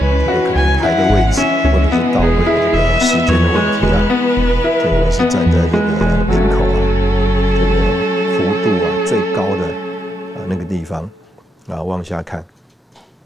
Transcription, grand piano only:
0.28 0.64 F#4 medium
0.83 1.18 E4 loud
1.37 1.55 C#4 medium
1.65 1.82 C#4 medium
1.92 2.28 B3 loud
2.46 2.82 E4 medium
3.01 3.37 B3 loud
3.55 3.73 G#3 medium
3.83 4.01 G#3 medium
4.10 4.46 B3 loud
4.64 5.00 E4 medium
5.19 5.55 B3 loud
5.74 5.91 G#3 loud
6.01 6.19 G#3 medium
6.28 10.50 F#3 medium
6.28 10.54 A3 medium
6.36 10.58 C#4 medium
6.40 10.62 F#4 medium

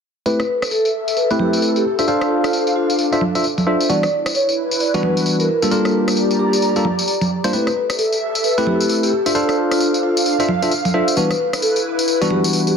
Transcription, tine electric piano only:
0.26 0.40 A3 medium
0.26 0.40 C4 medium
0.26 0.40 E4 medium
0.26 0.40 G4 medium
0.26 0.40 B4 medium
1.31 1.84 A3 medium
1.31 1.84 C4 medium
1.31 1.84 E4 medium
1.31 1.84 G4 medium
1.31 1.84 B4 medium
1.99 2.06 D4 medium
1.99 2.06 F4 medium
1.99 2.06 A4 medium
1.99 2.06 C5 medium
1.99 2.06 E5 medium
2.08 3.09 D4 medium
2.08 3.09 F4 medium
2.08 3.09 A4 medium
2.08 3.09 C5 medium
2.08 3.09 F5 medium
3.12 3.22 D4 medium
3.12 3.22 F4 medium
3.12 3.22 A4 medium
3.12 3.22 C5 medium
3.12 3.22 E5 medium
3.35 3.45 D4 medium
3.35 3.45 F4 medium
3.35 3.45 A4 medium
3.35 3.45 C5 medium
3.35 3.45 E5 medium
3.67 3.87 D4 medium
3.67 3.87 F4 medium
3.67 3.87 A4 medium
3.67 3.87 C5 medium
3.67 3.87 E5 medium
3.89 4.04 E3 medium
3.89 4.04 G3 medium
3.89 4.04 B3 medium
3.89 4.04 D4 medium
3.89 4.04 F#4 medium
4.94 5.48 E3 medium
4.94 5.48 G3 medium
4.94 5.48 B3 medium
4.94 5.48 D4 medium
4.94 5.48 F#4 medium
5.62 5.70 G3 medium
5.62 5.70 A#3 medium
5.62 5.70 D4 medium
5.62 5.70 F4 medium
5.62 5.70 A4 medium
5.71 6.73 G3 medium
5.71 6.73 A#3 medium
5.71 6.73 D4 medium
5.71 6.73 F4 medium
5.71 6.73 A#4 medium
6.76 6.85 G3 medium
6.76 6.85 A#3 medium
6.76 6.85 D4 medium
6.76 6.85 F4 medium
6.76 6.85 A4 medium
7.44 7.52 G3 medium
7.44 7.52 A#3 medium
7.44 7.52 D4 medium
7.44 7.52 F4 medium
7.44 7.52 C5 loud
7.53 7.67 A3 medium
7.53 7.67 C4 medium
7.53 7.67 E4 medium
7.53 7.67 G4 medium
7.53 7.67 B4 medium
8.58 9.11 A3 medium
8.58 9.11 C4 medium
8.58 9.11 E4 medium
8.58 9.11 G4 medium
8.58 9.11 B4 medium
9.26 9.34 D4 medium
9.26 9.34 F4 medium
9.26 9.34 A4 medium
9.26 9.34 C5 medium
9.26 9.34 E5 medium
9.35 10.36 D4 medium
9.35 10.36 F4 medium
9.35 10.36 A4 medium
9.35 10.36 C5 medium
9.35 10.36 F5 medium
10.40 10.49 D4 medium
10.40 10.49 F4 medium
10.40 10.49 A4 medium
10.40 10.49 C5 medium
10.40 10.49 E5 medium
10.62 10.72 D4 medium
10.62 10.72 F4 medium
10.62 10.72 A4 medium
10.62 10.72 C5 medium
10.62 10.72 E5 medium
10.94 11.15 D4 medium
10.94 11.15 F4 medium
10.94 11.15 A4 medium
10.94 11.15 C5 medium
10.94 11.15 E5 medium
11.17 11.31 E3 medium
11.17 11.31 G3 medium
11.17 11.31 B3 medium
11.17 11.31 D4 medium
11.17 11.31 F#4 medium
12.22 12.75 E3 medium
12.22 12.75 G3 medium
12.22 12.75 B3 medium
12.22 12.75 D4 medium
12.22 12.75 F#4 loud

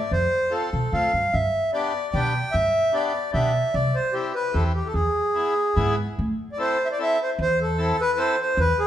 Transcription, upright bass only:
0.11 0.25 F2 medium
0.73 0.90 B2 medium
0.93 1.12 A2 medium
1.13 1.31 G2 medium
1.34 1.47 G2 medium
2.14 2.40 B2 medium
2.54 2.68 G2 medium
3.34 3.60 B2 medium
3.74 3.88 C2 medium
4.54 4.80 E2 medium
4.94 5.08 E2 medium
5.77 6.03 G#2 medium
6.19 6.32 A2 medium
7.39 7.90 E2 medium
8.57 8.71 E2 medium

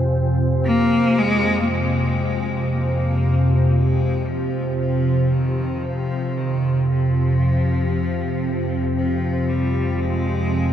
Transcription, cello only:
0.65 1.20 A#3 loud
1.19 1.62 G#3 loud
1.62 1.70 A#3 medium
1.68 2.74 G#3 loud
2.73 3.70 A#3 medium
3.70 3.77 A#3 medium
3.75 4.30 G#3 medium
4.28 4.79 F3 medium
4.80 5.34 F3 medium
5.33 5.86 D#3 medium
5.85 6.39 F3 medium
6.38 6.88 D#3 medium
6.89 8.91 F3 medium
8.96 9.51 F3 medium
9.49 10.02 G3 medium
10.00 10.72 G#3 medium

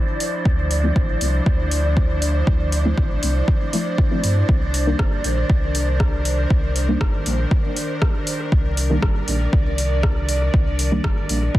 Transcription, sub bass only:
0.45 0.91 D2 loud
0.96 1.15 A1 loud
1.21 1.40 C2 loud
1.46 2.42 D2 medium
2.47 2.93 D2 loud
2.98 3.17 A1 loud
3.23 3.42 C2 loud
4.24 4.43 G2 medium
4.49 4.95 C2 medium
4.99 5.19 G1 loud
5.24 5.44 A#1 loud
5.50 6.46 C2 medium
6.50 6.96 C2 loud
7.01 7.20 G1 loud
7.26 7.46 A#1 loud
8.52 8.98 C2 loud
9.03 9.22 G1 loud
9.28 9.47 A#1 loud
9.53 10.49 C2 medium
10.54 11.00 C2 loud
11.04 11.24 G1 loud
11.29 11.49 A#1 loud

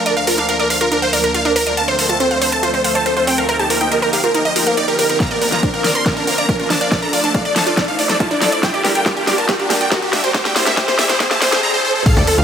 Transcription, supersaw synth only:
0.06 0.14 A#4 medium
0.17 0.25 F5 medium
0.27 0.35 A#4 medium
0.38 0.46 F5 medium
0.49 0.57 A#4 medium
0.59 0.68 A#4 medium
0.70 0.78 F5 medium
0.81 0.89 A#4 medium
0.92 1.00 A#4 medium
1.02 1.10 C5 medium
1.13 1.21 A#4 medium
1.24 1.32 A#4 medium
1.34 1.42 F5 medium
1.45 1.53 A#4 medium
1.56 1.64 A#4 medium
1.66 1.75 A#4 medium
1.77 1.85 A5 loud
1.88 1.96 C5 medium
1.99 2.07 C5 medium
2.09 2.17 A5 loud
2.20 2.28 C5 medium
2.31 2.39 C5 medium
2.41 2.50 C5 medium
2.52 2.60 A5 medium
2.63 2.71 C5 medium
2.74 2.82 C5 medium
2.84 2.93 C5 medium
2.95 3.03 A5 medium
3.06 3.14 C5 medium
3.17 3.25 C5 medium
3.27 3.35 G5 medium
3.38 3.46 A#4 medium
3.49 3.57 A#4 medium
3.59 3.67 A5 medium
3.70 3.78 A#4 medium
3.81 3.89 G5 medium
3.92 4.00 A#4 medium
4.02 4.10 A#4 medium
4.13 4.21 F5 medium
4.24 4.32 A#4 medium
4.34 4.42 A#4 medium
4.45 4.53 D#5 medium
4.56 4.64 A#4 medium
4.67 4.75 A#4 medium
4.77 4.85 D5 medium
4.88 4.96 A#4 medium
4.99 5.07 A#4 medium
5.09 5.18 A#4 medium
5.20 5.28 A#5 loud
5.31 5.39 A#4 medium
5.42 5.50 A#4 medium
5.52 5.60 A#5 loud
5.63 5.71 A#4 medium
5.74 5.82 A#4 medium
5.84 5.93 A#4 medium
5.95 6.03 C6 medium
6.06 6.14 A#4 medium
6.17 6.25 A#4 medium
6.27 6.35 A#4 medium
6.38 6.46 A#5 medium
6.49 6.57 A#4 medium
6.60 6.68 A#4 medium
6.70 6.78 A5 medium
6.81 6.89 D5 medium
6.92 7.00 D5 medium
7.02 7.10 A#5 medium
7.13 7.21 D5 medium
7.24 7.32 A5 loud
7.34 7.43 D5 medium
7.45 7.53 D5 medium
7.56 7.64 A5 loud
7.67 7.75 D5 medium
7.77 7.85 D5 medium
7.88 7.96 F5 medium
7.99 8.07 D5 medium
8.09 8.17 D5 medium
8.20 8.28 A5 medium
8.31 8.39 D5 medium
8.42 8.50 D5 medium
8.52 8.60 D5 medium
8.63 8.71 G5 loud
8.74 8.82 G4 medium
8.84 8.93 G4 medium
8.95 9.03 G5 loud
9.06 9.14 G4 medium
9.17 9.25 G4 medium
9.27 9.35 G4 medium
9.38 9.46 A5 medium
9.49 9.57 G4 medium
9.59 9.67 G4 medium
9.70 9.78 G4 medium
9.81 9.89 G5 loud
9.91 10.00 G4 medium
10.02 10.10 G4 medium
10.13 10.21 E5 loud
10.24 10.32 C5 medium
10.34 10.43 C5 medium
10.45 10.53 G5 medium
10.56 10.64 C5 medium
10.66 10.75 E5 loud
10.77 10.85 C5 medium
10.88 10.96 C5 medium
10.99 11.07 E5 medium
11.09 11.17 C5 medium
11.31 11.39 A5 medium
11.42 11.50 C5 medium
11.52 11.60 C5 medium
11.63 11.71 A#5 loud
11.74 11.82 C5 medium
11.85 11.93 C5 medium
11.95 12.03 C5 medium
12.06 12.14 F5 loud
12.17 12.25 A4 medium
12.27 12.35 A4 medium
12.38 12.43 F5 loud

